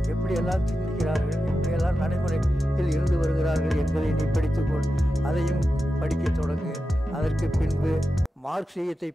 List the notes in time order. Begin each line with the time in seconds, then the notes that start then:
Already playing: A1 A3 F#4 G#4 C#5 E5
0.04 closed hi-hat
0.36 closed hi-hat, mid tom
0.51 kick, closed hi-hat
0.68 closed hi-hat
1.00 A1, closed hi-hat
1.15 kick, cross-stick, closed hi-hat
1.32 closed hi-hat
1.47 F#1, mid tom
1.64 closed hi-hat
1.79 kick, closed hi-hat
1.96 mid tom
2.28 closed hi-hat
2.43 C#2 B3, kick, closed hi-hat
2.60 closed hi-hat
2.92 E4, closed hi-hat
3.07 kick, closed hi-hat
3.24 closed hi-hat
3.56 E2, closed hi-hat
3.70 kick, cross-stick, closed hi-hat
3.88 closed hi-hat
4.03 G#1, mid tom
4.20 closed hi-hat
4.34 kick, closed hi-hat
4.67 C#2
4.83 closed hi-hat
4.98 kick, closed hi-hat
5.16 closed hi-hat
5.48 closed hi-hat, mid tom
5.62 kick, closed hi-hat
5.79 closed hi-hat
6.11 E2, closed hi-hat
6.26 kick, cross-stick, closed hi-hat
6.43 closed hi-hat
6.58 mid tom
6.75 closed hi-hat
6.90 kick, closed hi-hat
7.07 mid tom
7.22 G#1
7.39 closed hi-hat
7.53 F#1 A3, kick, closed hi-hat
7.71 closed hi-hat
7.85 F#4
8.03 closed hi-hat
8.17 kick, closed hi-hat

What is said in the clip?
எப்படியெல்லாம் சிந்திக்கிறார்கள்? எப்படியெல்லாம் நடைமுறையில் இருந்து வருகிறார்கள் என்பதை நீ படித்துக்கொள். அதையும் படிக்கத் தொடங்கு. அதற்கு பின்பு மார்க்சியத்தை